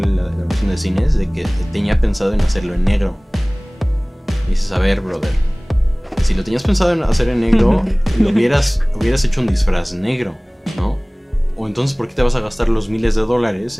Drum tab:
SD |----o-------o---|----o-------o---|----o-------o---|----o-------o---|
BD |o---o---o---o---|o---o---o---o---|o---o---o---o---|o---o---o---o---|

SD |----o-------o---|----------o-----|----------------|
BD |o---o---o---o---|o----------o----|----------------|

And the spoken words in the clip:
la, la versión de cines de que tenía pensado en hacerlo en negro. Y dices, a ver, brother, si lo tenías pensado en hacer en negro, lo hubieras, hubieras hecho un disfraz negro, ¿no? O entonces, ¿por qué te vas a gastar los miles de dólares